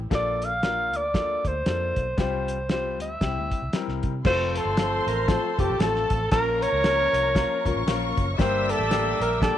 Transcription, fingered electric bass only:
0.11 A#1
0.93 D2
1.45 D2
1.66 F2
1.97 B1
2.18 C2
2.99 D2
3.21 C2
3.36 D2
3.62 C2
3.88 C2
4.04 C3
4.25 F1
4.65 G1
5.07 A1
5.59 F1
5.69 A#1
5.79 A1
6.11 A1
6.32 A#1
6.72 C#2
7.13 C2
7.65 C#2
7.76 A1
7.86 A#1
8.18 F#1
8.39 G1
8.79 A1
9.20 A#1

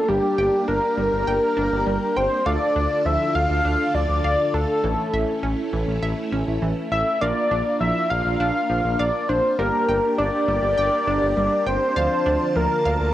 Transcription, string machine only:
Already playing: A#3 D4
0.08 G4
2.46 D3 F4 A4
4.83 A3 C#4 E4
7.21 A#3 D4 F4
9.59 A#3 G4
11.96 D3 F4 A5

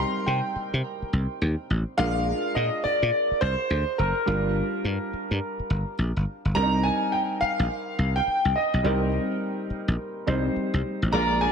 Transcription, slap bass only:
0.27 C3
0.56 muted slap bass stroke
0.74 C3
1.02 muted slap bass stroke
1.13 C2
1.42 D#2
1.70 A1
1.99 A#1
2.56 A#2
2.85 muted slap bass stroke
3.02 A#2
3.31 muted slap bass stroke
3.42 C2
3.70 D2
3.99 F#1
4.27 G1
4.85 G2
5.13 muted slap bass stroke
5.31 G2
5.59 muted slap bass stroke
5.70 G1
5.99 A#1
6.16 G1
6.45 G1
6.56 C2
7.42 muted slap bass stroke
7.59 A#1
7.99 C2
8.27 muted slap bass stroke
8.45 C2
8.74 B1
8.84 C2
9.70 muted slap bass stroke
9.88 A#1
10.27 C2
10.56 muted slap bass stroke
10.74 C2
11.02 A1
11.13 A#1

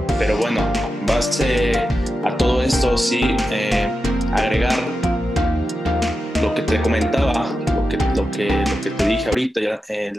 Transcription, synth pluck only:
0.09 F3 A#3 D4 G4
0.58 F3 A#3 D4 G4
1.41 F3 A#3 D4 G4
1.90 F3 A#3 D4 G4
2.39 F3 A#3 D4 G4
2.72 F3 A#3 C4 A#4
3.22 F3 A#3 C4 A#4
4.04 F3 A#3 C4 A#4
4.53 F3 A#3 C4 A#4
5.03 F3 A#3 C4 A#4
5.36 F3 A#3 D#4 G4
5.85 F3 A#3 D#4 G4
6.68 F3 A#3 D#4 G4
7.17 F3 A#3 D#4 G4
7.67 F3 A#3 D#4 G4
7.99 E3 G3 C4 G4
8.49 E3 G3 C4 G4

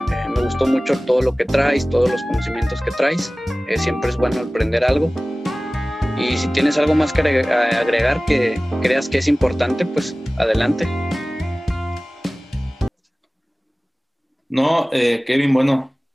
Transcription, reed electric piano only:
Already playing: G#3 C4 D4 F4
0.36 A3 C4 D#4 G4
0.63 A3 C4 D#4 G4
1.48 A3 C4 D#4 G4
1.65 A3 C4 D#4 G4
3.75 A#3 D4 E4 G4
4.19 A#3 D4 E4 G4
4.88 A3 C4 D#4 G4
5.16 A3 C4 D#4 G4
6.02 A3 C4 D#4 G4
6.17 A3 C4 D#4 G4
8.28 A3 C4 D#4 G4
8.72 A3 C4 D#4 G4
9.41 A3 C4 D#4 G4
9.69 A3 C4 D#4 G4
10.54 A3 C4 D#4 G4
10.71 A3 C4 D#4 G4
12.81 A3 C4 D#4 G4

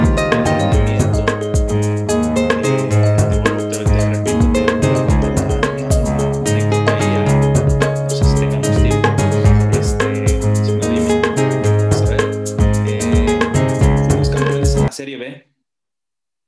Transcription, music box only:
0.17 C5
0.46 G5
0.60 C#5
0.74 G#4
1.14 D#5
1.41 G#4
1.69 G#4
2.09 D#5
2.36 G#4
2.63 G#4
3.03 D#5
3.32 G#4
3.58 G#4
3.99 D#5
4.26 G#4
4.55 G#4
4.95 D#5
5.22 G#4
5.49 G#4
5.91 D#5
6.19 G#4
6.46 G#4
6.87 D#5
7.15 G#4
7.43 G#4
7.83 D#5
8.11 G#4
8.37 G#4
8.63 G#4
8.78 G4
9.05 G#5
9.32 G#4
9.72 G#4
10.00 G#4
10.27 G#4
10.68 G#4
10.96 G#4
11.25 G#4
11.64 G#4
11.91 G#4
12.19 G#4
12.60 G#4
12.87 G#4
13.12 G#4
13.54 G#4
13.83 G#4
14.10 G#4
14.50 G#4
14.77 G#4

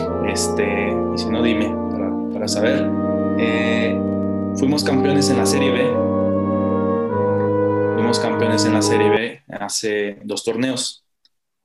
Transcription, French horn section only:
0.07 G#4
0.87 F4
1.27 D#4
1.66 D4
2.45 D#4
4.80 G4
5.54 B4
5.93 C#5
6.69 A#4
7.10 B4
7.93 A#4
8.39 D#4
8.82 G#4

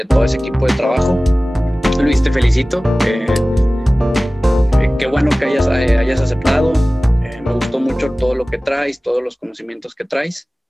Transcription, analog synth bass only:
0.11 C2
0.54 C2
0.97 F1
1.55 A1
1.84 F1
2.13 A1
2.42 A#1
2.85 A#1
3.28 G1
3.86 C2
4.15 G1
4.44 B1
4.73 C2
5.16 C2
5.59 F1
6.17 A1
6.45 F1
6.74 A1
7.03 A#1
7.46 A#1
7.90 G1
8.47 C2
8.76 G1
9.05 F#1

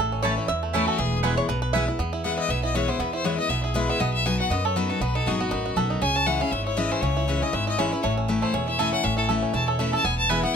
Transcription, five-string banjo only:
Already playing: E4
0.00 A4
0.12 C#4
0.23 C#5
0.38 E4
0.48 E5
0.63 A3
0.74 C#4
0.88 A4
0.99 E3
1.23 B4
1.37 C#5
1.49 B4
1.62 B4
1.73 E5
1.88 E4
1.99 B3
2.13 E4
2.24 B3
2.38 E4
2.49 B3
2.63 E4
2.75 E4
2.88 B3
2.99 B3
3.13 E4
3.25 B3
3.39 E4
3.50 B3
3.64 E4
3.76 E4
3.89 B3
4.00 B3
4.26 B3
4.40 F#4
4.51 B3
4.65 A4
4.76 F#4
4.90 B3
5.01 B3
5.15 D#4
5.27 F#4
5.41 B3
5.51 D#4
5.66 F#4
5.77 A4
5.90 D#4
6.02 C#4
6.16 C#4
6.27 E4
6.41 C#4
6.52 C#4
6.67 E4
6.78 E4
6.92 C#4
7.03 C#4
7.17 E4
7.28 E4
7.42 C#4
7.53 E4
7.67 E4
7.79 C#4
7.93 E4
8.04 A3
8.17 C#4
8.29 E4
8.42 A3
8.54 C#4
8.68 E4
8.79 A4
8.93 C#4
9.04 C#4
9.17 E4
9.29 A4
9.43 C#4
9.54 E4
9.68 A4
9.79 A3
9.93 A4
10.05 B3
10.30 E4
10.43 B3

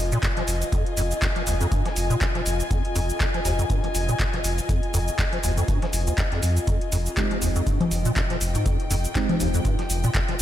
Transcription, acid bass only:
0.12 A#2
0.23 F2
0.37 F3
0.72 F2
0.97 F2
1.22 F2
1.36 F3
1.47 D#2
1.61 F2
1.72 G2
1.86 F3
2.10 A#2
2.21 F2
2.35 F3
2.71 F2
2.96 F2
3.20 F2
3.34 F3
3.45 D#2
3.59 F2
3.70 G2
3.84 F3
4.09 A#2
4.20 F2
4.34 F3
4.69 F2
4.94 F2
5.19 F2
5.33 F3
5.44 D#2
5.57 F2
5.68 G2
5.82 F3
6.07 D#2
6.18 F2
6.32 F2
6.68 F2
6.92 F2
7.17 F2
7.31 F3
7.42 D#2
7.56 F2
7.67 G2
7.81 F3
8.05 A#2
8.16 F2
8.30 F3
8.55 G#2
8.66 F2
8.91 F2
9.15 F2
9.29 F3
9.40 D#2
9.54 F2
9.65 G2
9.79 F3
10.04 A#2
10.15 F2
10.29 F3

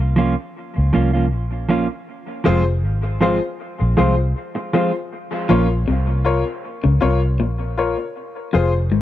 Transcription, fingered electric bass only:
Already playing: C2
0.78 C#2
0.96 C2
1.34 A#1
2.47 F1
2.85 G#1
3.81 A#1
3.99 C2
5.51 A#1
5.89 C2
6.85 C#2
7.03 C2
7.41 A#1
8.55 F1
8.93 G#1

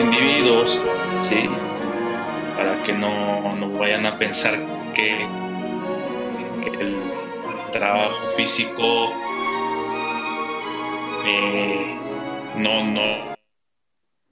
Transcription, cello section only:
Already playing: A#2
0.39 D#2
0.85 F#2
1.32 G#2
1.79 A#2
2.29 D#2
3.74 D#2
3.85 F2
4.20 F#2
4.32 D#2
4.68 F2
4.79 A#2
5.14 F#2
5.60 D#2
5.84 C#2
6.07 B2
6.30 A#2
6.54 A#2
7.45 A2
7.90 A#2
9.25 A#2
10.62 B2
12.01 C#3
12.96 D3

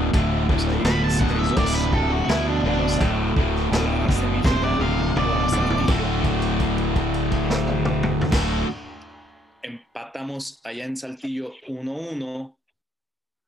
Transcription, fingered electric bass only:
0.13 D1
0.84 D1
1.57 D1
2.28 D2
2.63 D1
3.01 D1
3.36 D1
3.72 D1
4.08 F#1
4.44 D1
4.79 D1
5.16 D1
5.52 D1
5.88 D1
8.32 D1

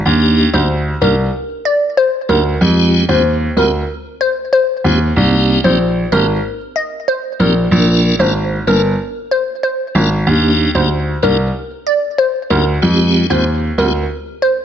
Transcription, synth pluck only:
0.54 C5
1.02 A#4
1.65 D5
1.97 C5
2.29 A#4
3.09 C5
3.57 A#4
4.21 C5
4.53 C5
5.64 C5
6.12 A#4
6.76 D#5
7.08 C5
7.40 A#4
8.20 C5
8.67 A#4
9.31 C5
9.63 C5
10.75 C5
11.23 A#4
11.87 D5
12.18 C5
12.50 A#4
13.30 C5
13.78 A#4
14.42 C5

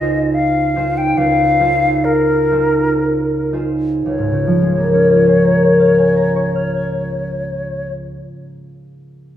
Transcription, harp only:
Already playing: C#2 D#4 F4 G#4 C5
0.76 D#4 F4 G#4 C5
1.17 C#2
1.60 D#4 F4 G#4 C5
2.51 D#4 F4 G#4 C5
3.53 D#4 F4 G#4 C5
4.06 C#2
4.18 G#2
4.32 C#3
4.47 F3
4.62 G#3
4.77 A#3
4.94 C#4
5.10 F4
5.27 G#4
5.44 A#4
5.61 C#5
5.80 F5
5.98 G#5
6.16 A#5
6.36 C#6
6.56 F6
6.77 G#6

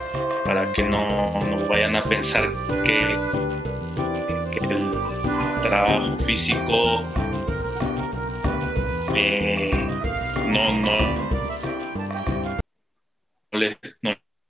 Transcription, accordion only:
Already playing: C5
1.41 D5
1.89 C5
1.99 B4 C5
2.17 F#4
2.21 G4
2.37 G4
2.54 D5
2.70 D4 B4
3.98 D5
4.45 C5
4.57 B4
4.61 C5
4.74 F#4
4.78 G4
4.93 G4
5.10 D5
5.26 D4 B4
6.49 F#5 G5
6.69 C5
6.85 A#4
7.02 C5
7.14 F#5
7.18 G5
7.32 C5
7.48 A#4
7.62 A#4
7.75 F#5
7.80 G5
7.98 A#4
8.13 A#4
8.30 A#4
8.46 B4
9.72 G5
9.88 D#5
10.01 E5 F5
10.51 A#5
10.84 B5
11.03 D5
11.18 C5
11.34 D5
11.49 E5
11.65 G5
11.99 A5
12.15 G5
12.45 F5

